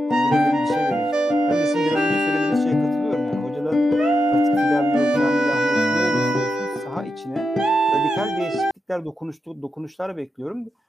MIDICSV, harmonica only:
0, 0, Header, 1, 2, 480
1, 0, Start_track
1, 0, Tempo, 604839
1, 1205, Time_signature, 4, 2, 24, 8
1, 6911, End_track
2, 0, Start_track
2, 0, Title_t, "Harmonica"
2, 0, Program_c, 0, 22
2, 89, Note_on_c, 0, 82, 109
2, 241, Note_off_c, 0, 82, 0
2, 250, Note_on_c, 0, 79, 90
2, 402, Note_off_c, 0, 79, 0
2, 419, Note_on_c, 0, 82, 79
2, 580, Note_on_c, 0, 79, 85
2, 592, Note_off_c, 0, 82, 0
2, 715, Note_off_c, 0, 79, 0
2, 720, Note_on_c, 0, 77, 81
2, 878, Note_off_c, 0, 77, 0
2, 890, Note_on_c, 0, 74, 85
2, 1043, Note_on_c, 0, 77, 84
2, 1054, Note_off_c, 0, 74, 0
2, 1208, Note_on_c, 0, 74, 93
2, 1220, Note_off_c, 0, 77, 0
2, 1362, Note_off_c, 0, 74, 0
2, 1381, Note_on_c, 0, 70, 88
2, 1529, Note_off_c, 0, 70, 0
2, 1549, Note_on_c, 0, 67, 90
2, 2005, Note_off_c, 0, 67, 0
2, 3158, Note_on_c, 0, 77, 104
2, 3610, Note_off_c, 0, 77, 0
2, 3623, Note_on_c, 0, 79, 80
2, 3797, Note_on_c, 0, 77, 87
2, 3809, Note_off_c, 0, 79, 0
2, 3946, Note_on_c, 0, 74, 89
2, 3958, Note_off_c, 0, 77, 0
2, 4103, Note_on_c, 0, 71, 104
2, 4115, Note_off_c, 0, 74, 0
2, 5501, Note_off_c, 0, 71, 0
2, 6024, Note_on_c, 0, 81, 106
2, 6468, Note_off_c, 0, 81, 0
2, 6468, Note_on_c, 0, 79, 106
2, 6632, Note_off_c, 0, 79, 0
2, 6660, Note_on_c, 0, 76, 84
2, 6805, Note_off_c, 0, 76, 0
2, 6809, Note_on_c, 0, 79, 85
2, 6911, Note_off_c, 0, 79, 0
2, 6911, End_track
0, 0, End_of_file